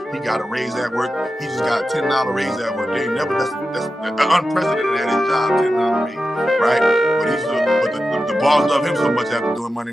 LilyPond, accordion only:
\new Staff \with { instrumentName = "Accordion" } { \clef bass \time 2/4 \tempo 4 = 138 << { r8 <fis a c'>16 r8. <fis a d'>16 r16 | r8 <g c' ees'>16 r8. <g c' ees'>16 r16 | r8 <g c' d'>16 r8. <g c' ees'>16 r16 | r8 <g bes d'>16 r8. <g bes d'>16 r16 |
r8 <fis a d'>16 r8. <fis a d'>16 r16 | r8 <g bes ees'>16 r8. <g bes d'>16 r16 | r8 <g bes c'>16 r8. <g bes ees'>16 r16 | r8 <g bes ees'>16 r8. <g bes ees'>16 r16 |
r8 <g bes ees'>16 r8. <g bes ees'>16 r16 | r8 <fis a d'>16 r8. <fis a d'>16 r16 | r8 <fis a d'>16 r8. <fis a d'>16 r16 | } \\ { d4 a,4 | c4 g,4 | c4 g,4 | g,4 g,4 |
d4 a,4 | ees4 bes,4 | ees4 bes,4 | ees4 bes,4 |
ees4 bes,4 | d4 a,4 | d4 a,4 | } >> }